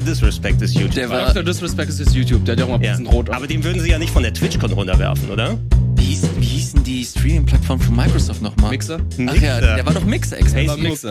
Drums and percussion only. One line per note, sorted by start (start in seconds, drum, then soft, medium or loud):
0.24 kick loud
0.24 closed hi-hat medium
0.50 kick medium
0.50 closed hi-hat medium
0.76 snare loud
0.76 closed hi-hat medium
1.02 closed hi-hat medium
1.28 kick medium
1.28 closed hi-hat medium
1.55 snare soft
1.55 closed hi-hat medium
1.81 closed hi-hat medium
2.07 kick loud
2.07 closed hi-hat medium
2.32 kick medium
2.32 snare soft
2.32 closed hi-hat medium
2.58 snare loud
2.58 closed hi-hat medium
2.85 closed hi-hat medium
3.11 kick loud
3.11 snare soft
3.11 closed hi-hat medium
3.37 snare soft
3.37 closed hi-hat medium
3.63 closed hi-hat medium
3.89 kick loud
3.89 closed hi-hat medium
4.15 kick medium
4.15 closed hi-hat medium
4.42 snare medium
4.42 closed hi-hat medium
4.67 closed hi-hat medium
4.93 kick loud
4.93 closed hi-hat medium
5.20 snare soft
5.20 closed hi-hat medium
5.46 closed hi-hat medium
5.71 kick loud
5.71 closed hi-hat medium
5.97 kick medium
5.97 closed hi-hat medium
6.23 snare loud
6.23 closed hi-hat medium
6.50 closed hi-hat medium
6.76 kick loud
6.76 closed hi-hat medium
7.02 closed hi-hat medium
7.29 closed hi-hat medium
7.54 kick loud
7.54 closed hi-hat medium
7.80 kick medium
7.80 snare soft
7.80 closed hi-hat medium
8.07 snare loud
8.07 closed hi-hat medium
8.33 closed hi-hat medium
8.59 kick loud
8.59 closed hi-hat medium
8.85 closed hi-hat medium
9.11 closed hi-hat medium
9.36 kick loud
9.36 closed hi-hat medium
9.63 kick medium
9.63 snare soft
9.63 closed hi-hat medium
9.89 snare loud
9.89 closed hi-hat medium
10.16 closed hi-hat medium
10.41 kick loud
10.41 snare soft
10.41 closed hi-hat medium
10.68 closed hi-hat medium